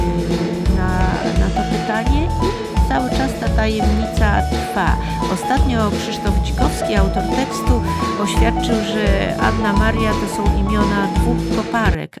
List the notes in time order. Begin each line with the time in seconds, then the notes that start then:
Already playing: A1 A2 E3 A3 C#4 E4 A5
0.17 A2 E3 A3 C#4 E4, snare, closed hi-hat
0.30 A2 E3 F#3 A3 C#4 E4, snare, closed hi-hat
0.53 A2 F#3 A3 C#4 E4, muted upright bass stroke, closed hi-hat
0.65 E1 A2 E3 G3 A3 C#4 E4, kick, closed hi-hat
0.88 A2 G3 A3 C#4 E4, closed hi-hat
0.99 A2 E3 G3 A3 C#4 E4 F#5, kick, snare
1.13 snare
1.21 A2 G3 C#4 E4 E5, muted upright bass stroke, snare
1.25 A3
1.36 A1 A2 E3 A3 C#4 E4, kick, crash
1.56 A3 C#4 E4 F#5, closed hi-hat
1.71 A2 E3 A3 C#4 E4, snare, closed hi-hat
1.93 A3 C#4 E4, muted upright bass stroke, closed hi-hat
2.04 E1 E3 A3 C#4 E4 A5, kick, closed hi-hat
2.27 A3 C#4 E4 A5, closed hi-hat
2.40 A2 E3 A3 C#4 E4 B5, snare, closed hi-hat
2.63 A3 C#4 E4, muted upright bass stroke, closed hi-hat
2.74 A1 A2 E3 A3 C#4 E4 A5, kick, closed hi-hat
2.97 A3 C#4 E4 F#5, muted upright bass stroke, closed hi-hat
3.09 A1 A2 E3 A3 C#4 E4 E5, snare, closed hi-hat
3.32 A3 C#4 E4 E5, muted upright bass stroke, closed hi-hat
3.44 B1 E3 A3 C#4 E4 C#5, kick, closed hi-hat
3.68 A3 C#4 E4, muted upright bass stroke, closed hi-hat
3.80 C#2 A2 E3 A3 C#4 E4 F#5, snare, closed hi-hat
4.02 A3 C#4 E4 E5, muted upright bass stroke, closed hi-hat
4.17 D2 D3 A3 D4 F#4, kick, closed hi-hat
4.37 D4 F#4 F#5, closed hi-hat
4.42 A3
4.52 D3 A3 D4 F#4, snare, closed hi-hat
4.74 A3 D4 F#4, muted upright bass stroke, closed hi-hat
4.85 A1 D3 A3 D4 F#4 A5, kick, closed hi-hat
5.07 D4 F#4 A5, closed hi-hat
5.12 A3
5.20 D3 A3 D4 F#4 B5, snare, closed hi-hat
5.42 A3 D4 F#4 G#5, muted upright bass stroke, closed hi-hat
5.56 E2 B2 E3 G#3 D4 E4, kick, closed hi-hat
5.78 E3 G#3 D4 E4, snare, closed hi-hat
5.91 E2 B2 E3 G#3 D4 E4, snare, closed hi-hat
6.14 E3 G#3 D4 E4, muted upright bass stroke, closed hi-hat
6.26 B1 E3 G#3 D4 E4, kick, closed hi-hat
6.49 E3 G#3 D4 E4, closed hi-hat
6.59 E2 B2 E3 G#3 D4 F#5, kick, snare, closed hi-hat
6.63 E4
6.82 G#3 D4 E4 E5, muted upright bass stroke, closed hi-hat
6.86 E3
6.97 A1 A2 E3 A3 C#4 E4, kick, closed hi-hat
7.16 A2 E3 C#4 E4 F#5, closed hi-hat
7.21 A3
7.29 A2 E3 A3 A5, snare, closed hi-hat
7.33 F#3 C#4 E4
7.51 A2 E4 C#6, muted upright bass stroke, closed hi-hat
7.55 F#3 A3 C#4
7.64 E2 A2 E3 G3 A3 C#4 A5, kick, closed hi-hat
7.68 E4
7.87 A2 G3 C#4 E4 B5, closed hi-hat
7.91 A3
7.99 A2 E3 G3 A3 C#4 E4 C#6, snare, closed hi-hat
8.22 A2 G3 C#4 E4 B5, muted upright bass stroke, closed hi-hat
8.26 A3
8.34 A1 A2 E3 A3 C#4 E4 A5, kick, closed hi-hat
8.56 A2 E3 C#4 E4 F#5, closed hi-hat
8.61 A3
8.69 A2 E3 F#3 A3 C#4 E4 E5, snare, closed hi-hat
8.91 A2 F#3 C#4 E4 B4, muted upright bass stroke, closed hi-hat
8.96 A3
9.03 G#1 A2 E3 G3 A3 C#5, kick, closed hi-hat
9.08 C#4 E4
9.26 A2 G3 C#4 E4 E5, muted upright bass stroke, closed hi-hat
9.31 A3
9.39 F#1 A2 E3 G3 A3 C#4 E4 C#6, snare, closed hi-hat
9.61 A2 G3 C#4 E4 A5, muted upright bass stroke, closed hi-hat
9.66 A3
9.73 E1 E2 B2 E3 G#3 D4 E4 B5, kick, closed hi-hat
9.97 E2 B2 E3 G#3 D4 E4 C#6, snare, closed hi-hat
10.09 E2 B2 C#3 E3 G#3 D4 E4 B5, snare, closed hi-hat
10.32 E2 C#3 E3 G#3 D4 E4 A5, muted upright bass stroke, closed hi-hat
10.44 B1 E2 D3 E3 G#3 D4 E4 G#5, kick, closed hi-hat
10.67 E2 D3 E3 G#3 D4 E4 C#6, closed hi-hat
10.79 E2 B2 D3 E3 G#3 D4 E4 B5, snare, closed hi-hat
11.01 E2 D3 G#3 D4 E4 G#5, muted upright bass stroke, closed hi-hat
11.05 E3
11.14 A1 A2 E3 A3 C#4 E4 A5, kick, closed hi-hat
11.38 A2 E3 A3 C#4 E4, snare, closed hi-hat
11.50 A2 E3 F#3 A3 C#4 E4, snare, closed hi-hat
11.72 A2 F#3 A3 C#4 E4, muted upright bass stroke, closed hi-hat
11.85 E2 A2 E3 G3 A3 C#4 E4, kick, snare